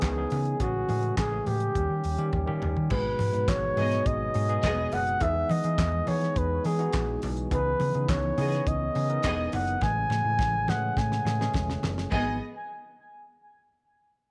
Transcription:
Already playing: E3 B3 C#4 D#4 G#4 A#4 C#5
0.01 C#2 G#4, kick, snare, clap, closed hi-hat, muted conga, high conga
0.17 E3 B3 C#4 D#4 G#4
0.30 C#3, open hi-hat, muted conga, low conga
0.45 closed hi-hat
0.60 A1 C#3 E3 G#3 A3 C#4 F#4 G#4, kick, closed hi-hat, low conga
0.88 A2 E3 G#3 A3 C#4 G#4, open hi-hat, high conga
1.03 closed hi-hat
1.17 A1 G#4, kick, snare, clap, closed hi-hat, muted conga, high conga
1.31 E3 G#3 A3 C#4 G#4, high conga
1.46 A2 G4, open hi-hat, muted conga, high conga, low conga
1.60 closed hi-hat
1.75 D#2 D#3 G3 A#3 C#4 G4, kick, closed hi-hat
1.90 D#3
2.04 D#2, open hi-hat, muted conga
2.17 D#3 G3 A#3 C#4 G4, closed hi-hat
2.33 D#2, kick, high tom, muted conga, high conga
2.46 D#3 G3 A#3 C#4 G4, mid tom
2.62 D#2, mid tom, low conga
2.76 D#3, floor tom
2.90 G#1 B2 F#3 G#3 B3 D#4 F#4 G#4 B4, kick, crash, muted conga, low conga
3.19 G#2, open hi-hat, muted conga, high conga
3.33 G#2 F#3 G#3 B3 D#4 B4, closed hi-hat
3.48 G#1 C#5, kick, snare, clap, closed hi-hat, muted conga, high conga
3.63 high conga
3.76 G#2 F#3 G#3 B3 D#4 G#4 D#5, open hi-hat, muted conga, high conga, low conga
3.91 snare, closed hi-hat
4.06 G#1 D#5, kick, closed hi-hat, muted conga
4.34 G#2 F#3 G#3 B3 D#4 G#4, open hi-hat, muted conga
4.48 F#3 G#3 B3 D#4 G#4, closed hi-hat
4.63 E1 B3 G#4 D#5, kick, snare, clap, closed hi-hat, muted conga, high conga
4.92 F#1 F#5, open hi-hat, low conga
5.07 closed hi-hat
5.20 E2 E3 G#3 B3 D#4 G#4 E5, kick, closed hi-hat, low conga
5.49 E3 D#5, open hi-hat, muted conga, high conga
5.63 E3 G#3 B3 D#4 G#4, closed hi-hat
5.78 E2, kick, snare, clap, closed hi-hat, muted conga, high conga
5.92 high conga
6.06 E3 G#3 B3 D#4 G#4 C#5, open hi-hat, muted conga, high conga, low conga
6.21 snare, closed hi-hat
6.36 E2 B4, kick, closed hi-hat, muted conga
6.64 E3 G#3 B3 D#4 G#4, open hi-hat
6.78 E3 G#3 B3 D#4 F#4, closed hi-hat
6.93 A#1, kick, snare, clap, closed hi-hat, high conga
7.22 B1, open hi-hat, muted conga, low conga
7.37 closed hi-hat
7.51 C#2 E3 B3 C#4 D#4 G#4 B4, kick, closed hi-hat, muted conga, low conga
7.80 C#3, open hi-hat, muted conga, high conga
7.94 C#3 E3 B3 C#4 D#4 G#4, closed hi-hat
8.09 C#2 C#5, kick, snare, clap, closed hi-hat, high conga
8.23 high conga
8.37 C#3 E3 B3 C#4 D#4 G#4 D#5, open hi-hat, muted conga, high conga, low conga
8.52 snare, closed hi-hat
8.67 C#2 D#5, kick, closed hi-hat
8.94 C#3 E3 B3 C#4 D#4 G#4, open hi-hat, muted conga
9.09 E3 B3 C#4 D#4 A#4, closed hi-hat
9.23 E1 B3 G#4 D#5, kick, snare, clap, closed hi-hat, muted conga, high conga
9.52 F#1 F#5, open hi-hat, muted conga, low conga
9.67 closed hi-hat
9.81 A1 C#3 E3 G#3 A3 C#4 G#4 G#5, kick, snare, muted conga, low conga
10.10 A2, snare, muted conga, high conga
10.24 A2 E3 G#3 A3 C#4 E4
10.39 A1, kick, snare, high conga
10.53 high conga
10.67 A2 E3 G#3 A3 C#4 G#4 F#5, snare, muted conga, high conga, low conga
10.97 A2 G#5, kick, snare, muted conga
11.12 snare
11.25 A2 E3 G#3 A3 C#4 G#4, snare, muted conga
11.39 E3 G#3 A3 C#4 G#4, snare
11.54 E1, kick, snare, muted conga, high conga
11.70 snare
11.82 F#1, snare, muted conga, low conga
11.98 snare
12.12 G#1 F#3 G#3 B3 D#4 G#4 D#5 G#5, kick, crash, high conga

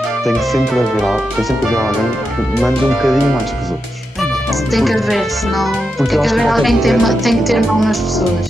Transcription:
Already playing: A#2
0.03 G4 A4 D5 F5, hi-hat pedal, ride
0.35 C2 G4 C5 E5, kick, ride
0.67 A#1 A4, hi-hat pedal, ride
0.86 ride
0.99 G1 G4, kick, ride
1.18 ride
1.30 A#4, snare, hi-hat pedal, ride
1.50 A3 C4 D4 G4, muted upright bass stroke, kick, ride
1.62 F1 G4 A4 D5 F5, kick, ride
1.93 A3 C4 D4 G4 C5, hi-hat pedal, ride
2.13 ride
2.21 C2 G#4, ride
2.26 A4, kick
2.45 kick
2.57 C5, hi-hat pedal, ride
2.76 D5, snare, ride
2.88 G1 G4 A4 B4 F5
3.20 A3 B3 D4 F4, hi-hat pedal, ride
3.40 ride
3.52 B1, kick
3.84 hi-hat pedal, ride
4.03 ride
4.15 C2 D5, kick, ride
4.47 G3 A3 D4 E4 C5, hi-hat pedal, ride
4.66 A4, ride
4.79 G1 C5, kick, ride
5.00 C5
5.10 A4, hi-hat pedal, ride
5.21 C2
5.30 C#2 A4 C5 D5 F5, ride
5.35 A4
5.42 D2 F3 A3 C4 E4 A4, kick, ride
5.64 B4
5.74 C5, hi-hat pedal, ride
5.93 B4, ride
6.05 G1, kick, ride
6.37 A4 B4 F5 G5, snare, hi-hat pedal
6.56 C2 E3 G3 A3 D4, snare
6.69 C2 E3 A3 D4 G4, kick, crash
6.88 G3 A3 D4 E4, ride
7.00 B1 G3 A3 C4 D4 E4, kick, hi-hat pedal, ride
7.19 E3 G3 A3 C4, ride
7.31 A1 E3 G3 A3 D4, kick, ride
7.52 E3 G3 A3 D4
7.63 G1, kick, hi-hat pedal, ride
7.82 G3 A3 D4 E4, ride
7.94 F1 A3 C4 D#4 F4, kick, ride
8.14 F#3 A3 C4 D#4 F4
8.26 F#1, kick, hi-hat pedal, ride

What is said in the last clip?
tem que sempre haver, tem sempre que haver alguém que manda um bocadinho mais que os outros. É normal. Tem que haver, senão Porque tem que haver alguém que tem, tem que ter mão nas pessoas.